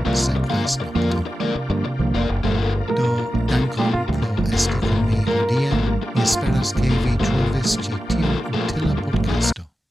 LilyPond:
<<
  \new Staff \with { instrumentName = "Trombone" } { \time 4/4 \key g \dorian \tempo 4 = 101 r1 | r8. bes'8. r8. g'16 f'16 r4 r16 | r8. bes'8. r8. g'16 f'16 r4 r16 | r1 | }
  \new Staff \with { instrumentName = "Tonewheel organ" } { \time 4/4 \key g \dorian << { g'1 | bes'1~ | bes'2 g'2~ | g'1 | } \\ { <bes d' f'>1~ | <bes d' f'>1~ | <bes d' f'>1~ | <bes d' f'>1 | } >> }
  \new Staff \with { instrumentName = "Overdriven electric guitar" } { \time 4/4 \key g \dorian <f' bes' d''>16 r8 <f' bes' f''>16 r8 <f' bes' d''>16 r8 <f' bes' d''>16 r4 <f' bes' d''>16 r16 | <bes f' a'>8 r4 r16 <bes f' a'>16 r16 <bes f' a'>16 r4 <bes f' a'>16 r16 | <bes f' a'>16 r8 <bes f' bes'>16 r8 <bes f' a'>16 r8 <bes f' a'>16 r4 <bes f' a'>16 r16 | <bes f' a'>8 r4 r16 <bes f' a'>16 r16 <bes f' a'>16 r4 <bes f' a'>16 r16 | }
  \new Staff \with { instrumentName = "Clean electric guitar" } { \clef bass \time 4/4 \key g \dorian c'16 r8 aes16 r8 bes16 g16 r16 aes16 r16 g16 r16 f16 bes16 r16 | g16 r8 aes16 r8 bes16 g16 r16 aes16 r16 g16 r16 f16 bes16 r16 | g16 r8 aes16 r8 bes16 g16 r16 aes16 r16 g16 r16 f16 bes16 r16 | g16 r8 aes16 r8 bes16 g16 r16 aes16 r16 g16 r16 f16 bes16 r16 | }
  \new Staff \with { instrumentName = "Tine electric piano" } { \clef bass \time 4/4 \key g \dorian << { <d f bes>16 r8 <d f bes>16 r8 <d f bes>16 r8 <d f bes>16 r16 <d f bes>16 r16 <d f bes>16 <f bes>16 r16 | <bes, f a>16 r8 <bes, f a>16 r8 <bes, f a>16 <f a>16 r16 <bes, f a>16 r16 <bes, f a>16 r16 <bes, f a>16 r8 | <bes, f a>16 r8 <bes, f a>16 r8 <bes, f a>16 <f a>16 r16 <bes, f a>16 r16 <bes, f a>16 r16 <bes, f a>16 <f a>16 r16 | <bes, f a>16 r8 <bes, f a>16 r8 <bes, f a>16 r8 <bes, f a>16 r16 <bes, f a>16 r16 <bes, f a>16 <f a>16 r16 | } \\ { r8 c8 c8 r4 c8 c8 r8 | r8 g,8 g,8 r4 g,8 g,8 r8 | r8 g,8 g,8 r4 g,8 g,8 r8 | r8 g,8 g,8 r4 g,8 g,8 r8 | } >> }
  \new Staff \with { instrumentName = "Fingered electric bass" } { \clef bass \time 4/4 \key g \dorian c,8. r8. f,8 r8. g,16 r16 c,16 f,,16 ges,,16 | g,,8. r8. bes,,8 r8. d,16 r16 g,,16 f,,16 ges,,16 | g,,8. r8. aes,,8 r8. bes,,16 r16 g,,16 f,,16 ges,,16 | g,,8. r8. bes,,8 r8. d,16 r16 g,,16 bes,,16 b,,16 | }
>>